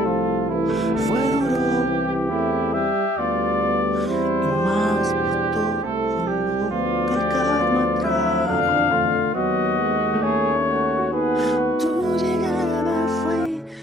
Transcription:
0.00 1.40 C2 medium
0.00 0.49 A3 medium
0.00 0.91 A4 medium
0.06 0.53 F3 medium
0.06 0.49 F4 medium
0.50 0.98 E3 medium
0.50 1.42 A3 soft
0.50 0.94 E4 medium
0.95 1.40 D3 medium
0.95 1.40 A4 medium
1.40 2.31 C2 medium
1.40 1.85 E3 medium
1.40 2.30 C4 medium
1.40 2.13 G4 medium
1.86 2.32 E3 medium
1.86 2.75 G4 medium
2.30 2.91 E2 medium
2.30 2.76 A3 medium
2.30 2.90 C4 medium
2.30 2.73 E4 medium
2.74 3.05 G3 medium
2.74 3.20 G4 medium
2.74 3.19 E5 medium
3.17 4.09 D2 medium
3.17 5.52 G3 medium
3.17 3.60 B3 medium
3.17 3.80 F4 medium
3.17 4.06 D5 medium
3.63 4.09 B3 medium
4.07 5.82 E2 medium
4.07 4.52 C4 medium
4.07 4.49 E4 medium
4.07 6.23 C5 medium
4.51 5.85 D4 medium
4.51 5.85 G4 medium
5.83 6.69 C2 medium
5.83 6.29 A3 medium
5.83 6.71 C4 soft
5.83 6.29 A4 medium
6.27 6.73 G3 soft
6.27 6.70 G4 medium
6.71 8.49 D2 medium
6.71 7.59 F3 medium
6.71 7.16 B3 medium
6.71 7.17 F4 medium
6.71 8.05 D5 medium
7.15 7.61 A3 medium
7.15 7.60 G4 medium
7.59 8.49 F3 soft
7.59 8.05 B3 medium
7.59 8.02 F4 medium
8.03 8.49 C4 medium
8.03 8.46 E4 medium
8.03 8.46 E5 medium
8.46 9.18 F2 medium
8.46 9.37 D3 medium
8.46 8.93 D4 medium
8.46 9.33 F5 medium
8.91 9.34 A3 medium
8.91 9.36 F4 medium
9.35 11.70 D#2 medium
9.35 9.82 F#3 medium
9.35 9.95 B3 medium
9.35 10.25 F#4 medium
9.35 10.24 D#5 medium
9.81 10.26 G#3 soft
10.23 11.12 A3 soft
10.23 11.14 C#4 soft
10.23 10.55 G#4 medium
10.23 11.12 C#5 medium
10.69 11.12 F#4 medium
11.12 12.00 B3 medium
11.12 12.00 D#4 soft
11.12 11.59 G#4 medium
11.12 12.00 B4 medium
11.57 12.01 F#4 medium
12.01 12.93 E2 medium
12.01 12.63 G#3 soft
12.01 12.45 B3 medium
12.01 12.48 E4 medium
12.46 12.93 B3 medium
12.46 12.93 D4 medium
12.46 13.34 A4 medium
12.91 13.46 F2 soft
12.91 13.46 A3 soft
12.91 13.46 C4 medium
13.38 13.46 F5 medium

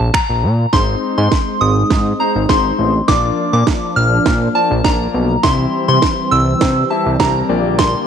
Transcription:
0.00 0.11 A#1 medium
0.00 0.15 A5 medium
0.14 0.20 A#1 soft
0.14 0.75 A#5 medium
0.14 finger snap loud
0.14 kick loud
0.30 0.45 A#1 medium
0.43 0.66 A#2 loud
0.73 0.96 G#1 loud
0.73 1.54 G#3 medium
0.73 3.06 G#3 medium
0.73 1.54 C4 medium
0.73 3.06 C4 medium
0.73 3.06 D#4 medium
0.73 1.54 D#4 medium
0.73 1.54 C5 medium
0.73 1.16 C6 loud
0.73 kick loud
0.73 snare medium
1.18 1.29 G#2 loud
1.18 1.62 C6 medium
1.32 kick loud
1.32 snare medium
1.61 1.84 G#1 medium
1.61 2.22 D#6 loud
1.90 2.13 G#2 loud
1.90 kick loud
1.90 snare medium
2.20 2.40 G#3 medium
2.20 2.41 C4 medium
2.20 2.41 D#4 medium
2.20 2.41 C5 medium
2.20 2.50 A#5 medium
2.35 2.46 G#1 medium
2.49 2.72 G#1 loud
2.49 2.90 G#3 medium
2.49 2.90 C4 medium
2.49 2.90 D#4 medium
2.49 2.90 C5 medium
2.49 3.10 C6 medium
2.49 kick loud
2.49 snare medium
2.79 3.02 A1 medium
3.08 3.31 A#1 loud
3.08 5.41 F3 medium
3.08 3.89 A#3 medium
3.08 5.41 A#3 medium
3.08 3.89 D4 medium
3.08 5.41 D4 medium
3.08 3.89 F4 medium
3.08 3.89 D5 medium
3.08 3.52 D6 loud
3.08 kick loud
3.08 snare medium
3.53 3.64 A#2 loud
3.53 3.98 D6 loud
3.67 kick loud
3.67 snare medium
3.96 4.19 A#1 medium
3.96 4.51 F6 loud
4.26 4.49 A#2 loud
4.26 kick loud
4.26 snare medium
4.55 4.76 A#3 medium
4.55 4.76 D4 medium
4.55 4.76 F4 medium
4.55 4.76 D5 medium
4.55 4.85 A5 medium
4.71 4.82 A#1 medium
4.84 5.07 A#1 medium
4.84 5.25 A#3 medium
4.84 5.25 D4 medium
4.84 5.25 F4 medium
4.84 5.26 D5 medium
4.84 5.45 A#5 medium
4.84 kick loud
4.84 snare medium
5.14 5.37 B1 medium
5.43 5.66 C2 loud
5.43 7.47 E3 medium
5.43 8.06 G3 medium
5.43 6.24 C4 medium
5.43 7.47 C4 medium
5.43 6.24 E4 medium
5.43 6.24 G4 medium
5.43 6.24 E5 medium
5.43 5.87 C6 loud
5.43 kick loud
5.43 snare medium
5.88 5.99 C3 medium
5.88 6.33 C6 medium
6.02 kick loud
6.02 snare medium
6.31 6.54 C2 medium
6.31 6.86 E6 loud
6.61 6.84 C3 loud
6.61 kick loud
6.61 snare medium
6.90 7.11 C4 medium
6.90 7.11 E4 medium
6.90 7.11 G4 medium
6.90 7.11 E5 medium
6.90 7.21 A5 medium
7.06 7.17 C2 medium
7.20 7.43 C2 loud
7.20 7.49 C4 medium
7.20 7.49 E4 medium
7.20 7.48 G4 medium
7.20 7.49 A#4 medium
7.20 7.80 A#5 loud
7.20 kick loud
7.20 snare medium
7.49 7.95 A#1 medium
7.49 8.06 D3 medium
7.49 8.06 A#3 medium
7.49 8.06 A#3 loud
7.49 8.06 D4 medium
7.49 8.06 G4 medium
7.49 8.06 D5 medium
7.79 8.06 C6 loud
7.79 kick loud
7.79 snare medium

